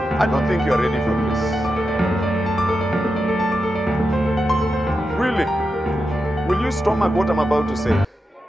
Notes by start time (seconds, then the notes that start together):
Already playing: D#2 C4 C5 G5 C6
0.00 G4
0.11 D2
0.23 A3
0.35 D5
0.48 A4
0.59 F#5
0.71 D6
0.84 A4
0.95 D5
1.07 A2
1.18 A3
1.30 D5
1.41 A4
1.53 F#5
1.65 D6
1.76 A4
1.88 D5
1.99 F#2
2.11 A3
2.23 D5
2.34 A4
2.46 A5
2.58 D6
2.69 A4
2.81 D5
2.93 F#2
3.04 A3
3.16 D5
3.28 A4
3.39 A5
3.52 D6
3.63 A4
3.75 D5
3.87 D2
3.99 A3
4.13 C5
4.25 A4
4.37 F#5
4.49 C6
4.61 A4
4.73 C5
4.86 D#2
4.98 G3
5.10 A#4
5.23 G4
5.36 G5
5.47 A#5
5.60 G4
5.73 A#4
5.86 D2
5.98 A3
6.11 D5
6.24 A4
6.37 F#5
6.50 D6
6.63 A4
6.77 D5
6.89 A2
7.03 A3
7.15 D5
7.27 A4
7.41 F#5
7.53 D6
7.66 A4
7.79 D5
7.90 G1 G2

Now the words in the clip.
I don't think you are ready for this. Really? Will you stomach what I'm about to say?